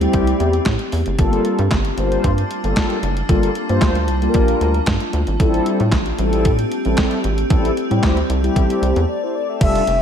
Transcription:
Already playing: A3 C4 G4
0.01 G3 C4 E4 G4, closed hi-hat
0.13 C2, kick, closed hi-hat
0.27 closed hi-hat
0.40 E2, closed hi-hat
0.53 closed hi-hat
0.65 A2, kick, snare, clap, closed hi-hat
0.79 closed hi-hat
0.92 E2, open hi-hat
1.06 F#1, closed hi-hat
1.18 G1 G3 A#3 D4 F4 A4 A5, kick, closed hi-hat
1.33 closed hi-hat
1.45 closed hi-hat
1.59 G2, closed hi-hat
1.71 G1, kick, snare, clap, closed hi-hat
1.85 closed hi-hat
1.97 G1 G3 A#3 F4 C5, closed hi-hat
2.12 closed hi-hat
2.24 G2, kick, closed hi-hat
2.38 closed hi-hat
2.51 closed hi-hat
2.64 G1 G3 A#3 F4 A4, closed hi-hat
2.76 kick, snare, clap, closed hi-hat
2.90 closed hi-hat
3.03 F#1, closed hi-hat
3.17 closed hi-hat
3.29 G1 G3 A#3 F4 A4, kick, closed hi-hat
3.43 closed hi-hat
3.55 closed hi-hat
3.69 G2 G3 A#3 F4 C5, closed hi-hat
3.81 D2, kick, snare, clap, closed hi-hat
3.95 closed hi-hat
4.08 C2, closed hi-hat
4.22 G3 A#3 F4 A4, closed hi-hat
4.29 A#4
4.34 A#1, kick, closed hi-hat
4.48 closed hi-hat
4.61 D2, closed hi-hat
4.74 closed hi-hat
4.86 G2, kick, snare, clap, closed hi-hat
5.00 closed hi-hat
5.13 D2, closed hi-hat
5.27 G#1, closed hi-hat
5.40 A1 G3 A3 C4 E4 G4 A4, kick, closed hi-hat
5.54 closed hi-hat
5.66 closed hi-hat
5.80 A2, closed hi-hat
5.92 A1, kick, snare, clap, closed hi-hat
6.06 closed hi-hat
6.18 A1 G3 C4 E4 A4, closed hi-hat
6.33 closed hi-hat
6.45 A2, kick, closed hi-hat
6.59 closed hi-hat
6.72 closed hi-hat
6.85 A1 G3 C4 E4 A4, closed hi-hat
6.97 kick, snare, clap, closed hi-hat
7.11 closed hi-hat
7.24 G#1, closed hi-hat
7.38 closed hi-hat
7.49 A1 G3 C4 E4 A4, kick, closed hi-hat
7.65 closed hi-hat
7.77 closed hi-hat
7.90 A2 G3 C4 E4 G4, closed hi-hat
8.03 D2, kick, snare, clap, closed hi-hat
8.17 closed hi-hat
8.29 C2, closed hi-hat
8.43 G3 C4 E4 G4, closed hi-hat
8.56 A1, kick, closed hi-hat
8.70 closed hi-hat
8.82 C2, closed hi-hat
8.96 E2, closed hi-hat
9.09 D5
9.23 E4 C5
9.35 D5
9.49 G4 E5
9.61 F1 G3 D4 F4 A4 E5, kick, closed hi-hat, crash
9.75 closed hi-hat
9.87 F1, closed hi-hat

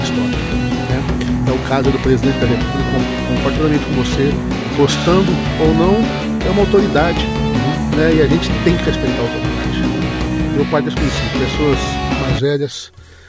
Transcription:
Already playing: E1 E2 B2 E3 C#4 C#5
0.13 E1 E2 B2 B3 B4, open hi-hat
0.32 E1 E2 B2 E3, kick, open hi-hat
0.52 E1 E2 B2, kick, open hi-hat
0.70 E1 E2 B2, snare, open hi-hat
0.89 E1 E2 B2 E3, kick, open hi-hat
1.08 E1 E2 B2, kick, open hi-hat
1.26 E1 E2 B2, kick, open hi-hat
1.46 C#2 E2 B2 E3, snare, open hi-hat
1.65 E1 E2 B2, open hi-hat
1.84 B1 B2 F#3 B3, kick, open hi-hat
2.03 B1 B2 F#3, kick, open hi-hat
2.22 B1 B2 F#3 D#4 D#5, snare, open hi-hat
2.41 A2 B2 F#3 B3, kick, open hi-hat
2.54 E5
2.60 B1 B2 F#3 F#4 F#5, kick, open hi-hat
2.79 B1 B2 F#3, kick, open hi-hat
2.98 B1 B2 F#3 B3 D#4 D#5, snare, open hi-hat
3.17 B1 B2 F#3, open hi-hat
3.35 B1 B2 F#3 B3 C#4 C#5, kick, open hi-hat
3.55 B1 B2 F#3 B3 B4, kick, open hi-hat
3.74 B1 B2 F#3, snare, open hi-hat
3.93 B1 B2 F#3 B3 B4, kick, open hi-hat
4.12 B1 B2 F#3, kick, open hi-hat
4.30 B1 B2 F#3, kick, open hi-hat
4.50 A2 B2 F#3 B3, snare, open hi-hat
4.69 D2 D3 A3 D4, snare
4.88 D2 D3 A3 C#4 D4 C#5, crash
5.08 D2 D3 A3 D4 D5, kick, open hi-hat
5.27 D2 D3 A3, snare, open hi-hat
5.46 B2 D3 A3 D4 E4 E5, kick, open hi-hat
5.65 D2 D3 A3 F#4 F#5, kick, open hi-hat
5.84 D2 D3 A3, kick, open hi-hat
6.02 D2 D3 A3 D4 D5, snare, open hi-hat
6.21 D2 D3 A3, open hi-hat
6.40 D2 D3 A3 D4 E4 E5, kick, open hi-hat
6.59 D2 D3 A3 F#4 F#5, kick, open hi-hat
6.78 D2 D3 A3, snare, open hi-hat
6.97 D2 D3 A3 D4 G#4 G#5, kick, open hi-hat
7.16 D2 D3 A3 A4 A5, kick, open hi-hat
7.35 D2 D3 A3, kick, open hi-hat
7.54 B2 D3 A3 D4 F#4 F#5, snare, open hi-hat
7.73 C#2 D3 A3, open hi-hat
7.91 B1 B2 F#3 B3 B4, kick, open hi-hat
8.10 B1 B2 F#3 C#4 C#5, kick, open hi-hat
8.29 B1 B2 F#3, snare, open hi-hat
8.48 A2 B2 F#3 B3 D#4 D#5, kick, open hi-hat
8.68 B1 B2 F#3 D#4 D#5, kick, open hi-hat
8.88 B1 B2 F#3, kick, open hi-hat
9.06 B1 B2 F#3 B3, snare, open hi-hat
9.25 B1 B2 F#3, open hi-hat
9.44 B1 B2 F#3 B3, kick, open hi-hat
9.63 B1 B2 F#3, kick, open hi-hat
9.82 B1 B2 F#3, snare, open hi-hat
10.01 B1 B2 F#3 B3, kick, open hi-hat
10.20 B1 B2 F#3, kick, open hi-hat
10.39 D#2 B2 F#3, kick, open hi-hat
10.58 B2 F#3 B3
10.78 B2 F#3
10.96 C#2 C#3 G#3 C#4, kick, crash
11.15 C#2 E4 E5
11.33 C#2 C#3 G#3 C#4 G#4 G#5, snare, open hi-hat
11.53 C#2 C#3 G#3 C#4, kick
11.71 C#2 C#3 G#3 C#4 F#4 F#5, kick, open hi-hat
11.91 C#2
12.10 C#2 C#3 G#3 C#4 E4 E5, snare, open hi-hat
12.28 F2 C#3 G#3 C#4, kick

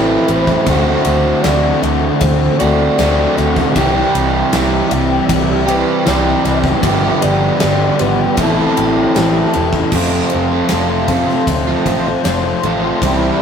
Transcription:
Already playing: A1 A2 E3 A3 C4 E4 G4 B4
0.26 A1 E3 C4 E4 C5, ride
0.31 A3
0.47 kick, snare
0.65 D2 D3 E3 A3 C4 F#4 C5, kick, ride
1.05 D2 A3, ride
1.41 D2 D3 E3 A3 D5, snare, ride
1.46 C4 F#4
1.82 D2 A3 C4 F#4 E5, ride
2.20 D2 C4 C5, kick, ride
2.58 D2 C4 F#4 D5, ride
2.62 D3 A3
2.98 D2 D3 A3 C4 F#4, snare, ride
3.36 D2 E3 C4 F#4 E5, snare, ride
3.41 A3
3.56 kick, snare
3.74 C2 C3 E3 G3 G4 E5 B5, kick, ride
3.78 C4 G4
4.13 C2 E5, ride
4.52 C2 E3 G3 C4 G4, snare, ride
4.89 C2 G3 C4 G4 G5, ride
5.28 C2 E4 G5, kick, ride
5.66 E3 G3 C4 G4 B4, ride
5.70 C3
6.05 C2 C3 E3 G3 C4 E4 G4 D5, snare, ride
6.44 C2 E3 G3 C4 G4 E5, snare, ride
6.64 kick, snare
6.82 G1 G2 D3 F3 G3 B3 F4 G4 D5 E5 G5, kick, ride
7.22 G1 B3 D5, ride
7.59 F3 G3 B3 G4, snare, ride
7.64 G1
7.98 G#1 F3 G3 B3 G4 B4, ride
8.37 A1 A2 E3 C4 E4 G4 A4 C5 E5, kick, ride
8.41 A5 B5
8.76 A1 G4, ride
9.15 A1 E3 C4 E4, snare, ride
9.19 A4
9.53 E1 E3 C4 E4 A4, ride
9.72 kick, snare
9.92 F1 F2 C3 F3 A3 C4 F4 C5 A5 C6, kick, crash
10.30 F3 A3 C4, ride
10.34 F1 F4
10.51 F3 A3 C4 F4
10.69 F1 F2 C3 F3 A3 C4 E5, snare, ride
10.73 F4
10.89 F3 A3 C4 F4
11.08 F3 A3 A4 F5, muted overdriven electric guitar stroke, kick, ride
11.12 C4 F4
11.27 F3 A3 C4 F4, muted overdriven electric guitar stroke, snare
11.45 D2 C4 E5, kick, ride
11.67 F3 A3 C4 F4
11.84 A1 F3 A3 C4 F4, kick, ride
12.08 muted overdriven electric guitar stroke
12.23 F1 F2 C3 F3 A3 C4 F4 C5, snare, ride
12.43 F3 A3 C4 F4
12.62 A1 F3 A3 C4 F4, ride
12.82 F3 A3 C4 F4
13.01 C2 C3 E3 G3 C4 G4 B5, kick, ride
13.06 E4

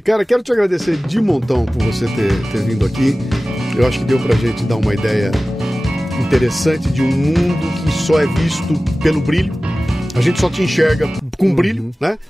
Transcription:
0.80 snare
0.92 snare
1.04 high tom
1.17 high tom
1.30 mid tom
1.42 mid tom
1.55 floor tom
1.67 floor tom
1.80 B1 D3 F#3 A3 C#4 F#4 A4 D5, kick, closed hi-hat
1.92 muted clean electric guitar stroke, closed hi-hat
2.04 B2 D3 F#3 A3 C#4 F#4 A4 D5, closed hi-hat
2.17 F#4 A4 E5, closed hi-hat
2.30 B1, muted clean electric guitar stroke, kick, snare, clap
2.43 F#4 A4 D5, closed hi-hat
2.56 B2 D3 F#3 A3 C#4, muted clean electric guitar stroke, closed hi-hat
2.70 muted clean electric guitar stroke, closed hi-hat
2.81 B1, muted clean electric guitar stroke, kick, closed hi-hat
2.95 F#4 A4 D5, closed hi-hat
3.07 B2 D3 F#3 A3 D4, muted clean electric guitar stroke, closed hi-hat
3.19 B2, muted clean electric guitar stroke, closed hi-hat
3.32 B1, muted clean electric guitar stroke, kick, snare, clap
3.44 D3 F#3 A3 C#4 F#4 A4 D5, closed hi-hat
3.57 B2 F#4 A4 D5, open hi-hat
3.70 muted clean electric guitar stroke, closed hi-hat
3.82 B1 D3 F#3 A3 C#4 F#4 A4 D5, kick, closed hi-hat
3.96 muted clean electric guitar stroke, closed hi-hat
4.08 B2 D3 F#3 A3 C#4 F#4 A4 E5, closed hi-hat
4.19 F#4 A4 D5, closed hi-hat
4.32 B1, kick, snare, clap
4.46 F#4 A4 D5, closed hi-hat
4.58 B2 D3 F#3 A3 C#4, muted clean electric guitar stroke, closed hi-hat
4.71 muted clean electric guitar stroke, closed hi-hat
4.83 B1, muted clean electric guitar stroke, kick, closed hi-hat
4.97 F#4 A4 D5, closed hi-hat
5.08 B2 D3 F#3 A3 C#4, muted clean electric guitar stroke, closed hi-hat
5.21 B2, muted clean electric guitar stroke, closed hi-hat
5.34 B1, muted clean electric guitar stroke, kick, snare, clap
5.46 D3 F#3 A3 C#4, muted clean electric guitar stroke, closed hi-hat
5.59 B2 F#4 A4 D5, open hi-hat
5.72 F#4 A4 D5, closed hi-hat
5.84 F#1 E3 F#3 A#3 C#4 E4 A#4 C#5, kick, closed hi-hat
5.98 muted clean electric guitar stroke, closed hi-hat
6.10 F#2 E3 F#3 A#3 C#4 E4 A#4 C#5, closed hi-hat
6.21 A#4 E5, closed hi-hat
6.25 E4
6.34 F#1, muted clean electric guitar stroke, kick, snare, clap
6.48 E4 A#4 C#5, closed hi-hat
6.60 F#2 E3 F#3 A#3 C#4, muted clean electric guitar stroke, closed hi-hat
6.74 muted clean electric guitar stroke, closed hi-hat
6.85 F#1, muted clean electric guitar stroke, kick, closed hi-hat
6.99 E4 A#4 C#5, closed hi-hat
7.11 F#2 E3 F#3 A#3 C#4, muted clean electric guitar stroke, closed hi-hat
7.24 F#2, muted clean electric guitar stroke, closed hi-hat
7.36 F#1, muted clean electric guitar stroke, kick, snare, clap
7.48 E3 F#3 A#3 C#4 E4 A#4 C#5, closed hi-hat
7.62 F#2 E4 A#4 C#5, open hi-hat
7.75 muted clean electric guitar stroke, closed hi-hat
7.86 F#1 E3 F#3 A#3 E4 A#4 C#5, kick, closed hi-hat
8.00 muted clean electric guitar stroke, closed hi-hat
8.11 F#2 E3 F#3 A#3 C#4 E4 A#4 E5, closed hi-hat
8.23 A#4 C#5, closed hi-hat
8.27 E4
8.37 F#1, muted clean electric guitar stroke, kick, snare, clap
8.50 E4 A#4 C#5, closed hi-hat
8.62 F#2 E3 F#3 A#3 C#4, muted clean electric guitar stroke, closed hi-hat
8.74 muted clean electric guitar stroke, closed hi-hat
8.86 C#2, muted clean electric guitar stroke, kick, closed hi-hat
9.01 E4 A#4 C#5, closed hi-hat
9.12 F#2 C#4 A#4, closed hi-hat
9.25 muted clean electric guitar stroke, closed hi-hat
9.38 F#2 A#3 F#4, muted clean electric guitar stroke, kick, high tom
9.51 muted clean electric guitar stroke, mid tom
9.63 A#1 E4 A#4 C#5, mid tom
9.76 E4 A#4 C#5, floor tom
9.88 B1 D3 F#3 A3 C#4 F#4 A4 D5, kick, closed hi-hat
10.02 muted clean electric guitar stroke, closed hi-hat
10.14 B2 D3 F#3 A3 C#4 F#4 A4 D5, closed hi-hat
10.25 F#4 A4 E5, closed hi-hat
10.39 B1, kick, snare, clap
10.52 F#4 A4 D5, snare, closed hi-hat
10.65 B2 D3 F#3 A3 C#4, muted clean electric guitar stroke, closed hi-hat
10.77 muted clean electric guitar stroke, closed hi-hat
10.89 B1, muted clean electric guitar stroke, kick, closed hi-hat
11.03 F#4 A4 D5, closed hi-hat
11.14 B2 D3, closed hi-hat

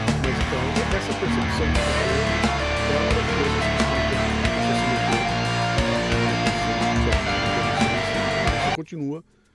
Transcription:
0.07 D1 D2, snare, open hi-hat
0.24 D1 D2, kick
0.40 D#1 D#2, kick, open hi-hat
0.74 D1 D2, snare, open hi-hat
0.91 G1 G2, kick
1.10 snare
1.25 D#1 D#2, high tom
1.42 D1 D2, mid tom
1.58 D#1 D#2, floor tom
1.75 D1 D2 A2 D3 A3 F4 D5, kick, crash
1.79 A3 F4
1.85 A3 F4
1.92 D1 A3 F4 E5, crash
2.01 A3 F4
2.09 D1 A3 F4, crash
2.16 A3 F4
2.24 D1 D3 A3 F4, crash
2.29 D2 A2 A3
2.33 F4
2.38 A3 F4
2.42 C#2 F5, snare, crash
2.48 A3 F4
2.55 A3 F4, crash
2.60 D1 A3 F4 D5
2.72 A3 F4
2.76 D1 A3 F4, crash
2.86 A3 F4
2.93 A3 F4, crash
3.01 A3 F4
3.10 D1 D2 A2 D3 A3 F4 A4, kick, crash
3.19 A3 F4
3.26 D1 A3 F4 A#4, crash
3.35 A3 F4
3.42 D1 A3 F4 A4, crash
3.50 A3 F4
3.59 D1 A2 D3 A3 F4 E5, crash
3.64 D2 A3 F4
3.74 A3 F4
3.79 C#2 A3 F4, snare, crash
3.89 A3 F4
3.95 D1 A3 F4, crash
4.04 A3 F4
4.12 D1 A3 F4, crash
4.20 A3 F4
4.27 A3 F4, crash
4.35 A3 F4
4.44 A#1 A#2 F3 A#3 D4 F4 A#4 E5, kick, crash
4.48 F4 A#4
4.52 F4 A#4
4.59 A#1 F4 A#4 F5
4.63 crash
4.68 F4 A#4
4.76 A#1 F4 A#4, crash
4.84 F4 A#4
4.92 A#1 A#3 F4 A#4, crash
4.98 A#2 F3 F4 A#4
5.07 F4 A#4 G5
5.11 G1, snare, crash
5.16 F4 A#4
5.23 F4 A#4 F5
5.28 A#1 F4 A#4, crash
5.38 F4 A#4
5.45 A#1 F4 A#4, crash
5.55 F4 A#4
5.62 F4 A#4, crash
5.70 F4 A#4
5.77 A#1 A#2 F3 A#3 D4 F4 A#4 C#5, kick, crash
5.81 F4 A#4
5.87 F4 A#4
5.93 A#1 F4 A#4 D5, crash
6.02 F4 A#4
6.08 A#1 F4 A#4, kick, crash
6.16 F4 A#4
6.24 F4 A#4 F5
6.29 A#1 A#2 F3 A#3 F4, crash
6.33 A#4
6.38 F4 A#4
6.46 G1 F4 A#4, snare, crash
6.54 F4 A#4
6.62 A#1 F4 A#4, crash
6.69 F4 A#4
6.76 A#1 F4 A#4
6.81 F4 A#4, snare
6.92 F4 A#4
6.96 F4 A#4, floor tom
7.06 F4 A#4
7.10 G1 G2 D3 D4 G4 E5, kick, splash, crash
7.15 G3 A#3 D4 G4
7.20 D4 G4
7.26 G1 D4 G4 D5 F5, crash
7.37 D4 G4
7.44 G1 D4 G4, crash
7.51 D4 G4
7.60 G1 G3 D4 G4, crash
7.65 G2 D3 D4
7.69 G4
7.75 F1 D4 G4 D5 G5
7.80 D4, snare, crash
7.84 G4
7.90 D4 G4
7.95 G1 D4 A#4 E5, crash
8.00 G4
8.06 D4 G4
8.13 G1 D4 G4, crash
8.22 D4 G4
8.30 D4 G4, crash
8.37 D4 G4
8.45 G1 G2 D4 G4 D5 F5, kick, crash
8.49 D3 G3 A#3 D4 G4
8.55 D4 G4
8.61 G1 D4 G4 D5 G5, crash
8.70 D4 G4

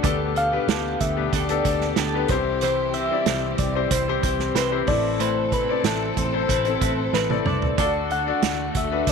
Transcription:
Already playing: A3
0.03 D2 B2 D3 B3 D4 G4 A4 D5, kick, closed hi-hat
0.35 D4 G4 A4 F5, closed hi-hat
0.52 B3 D4 G4 B4
0.68 D2 D3 B3 D4 G4 A4, snare, closed hi-hat
1.00 D2 E5, kick, closed hi-hat
1.17 B3 D4 G4 B4
1.33 D2 B3 D4 G4 A4 D5, kick, closed hi-hat
1.49 B3 D4 G4 A4, closed hi-hat
1.64 D2 D4 G4 A4, kick, closed hi-hat
1.81 snare
1.96 D2 D3 B3 D4 G4 A4, snare, closed hi-hat
2.14 B3 D4 G4 B4
2.28 C2 C3 E3 G3 C4 E4 G4 C5, kick, closed hi-hat
2.61 C3 E3 G3 C4 E4 C5, closed hi-hat
2.94 G3 C4 E4 C5 E5, closed hi-hat
3.11 C4 E4 G4 D5
3.26 C2 C3 E3 G3 C4 E4 C5, snare, closed hi-hat
3.58 C2 D5, kick, closed hi-hat
3.75 C4 E4 G4 C5
3.90 C2 G3 C4 E4 C5, kick, closed hi-hat
4.08 C4 E4 G4 C5
4.23 C2 G3 C4 E4 C5, kick, closed hi-hat
4.39 snare
4.55 C2 C3 E3 G3 C4 E4 B4 C5, snare, closed hi-hat
4.71 C4 E4 G4 C5
4.87 A1 A2 C3 A3 C4 E4 A4 B4 D5, kick, open hi-hat
5.20 A2 E3 A3 C4 E4 B4 C5, closed hi-hat
5.52 A3 C4 E4 B4, kick, closed hi-hat
5.69 C4 E4 A4 D5
5.84 A1 A2 E3 A3 C4 E4 A4 B4, snare, closed hi-hat
6.17 A1 C5, kick, closed hi-hat
6.33 C4 E4 A4 C5
6.48 A1 A3 C4 E4 B4, kick, closed hi-hat
6.65 C4 E4 A4, closed hi-hat
6.81 A1 A3 C4 E4 B4, kick, closed hi-hat
7.13 A1 A2 E3 A3 C4 E4 B4, snare
7.29 C4 E4 A4 D5, high tom
7.45 C2 A3 C4 E4 B4 D5, mid tom
7.62 floor tom
7.77 D2 D3 A3 D4 F4 F#4 A4 D5, kick, closed hi-hat
7.85 F#4
8.10 D4 F#4 A4 F#5, closed hi-hat
8.27 D4 F#4 A4 D5
8.42 D2 D3 A3 D4 F#4 A4, snare, closed hi-hat
8.75 D2 E5, kick, closed hi-hat
8.91 D4 F#4 A4 B4
9.07 D2 A3 D4, kick, closed hi-hat

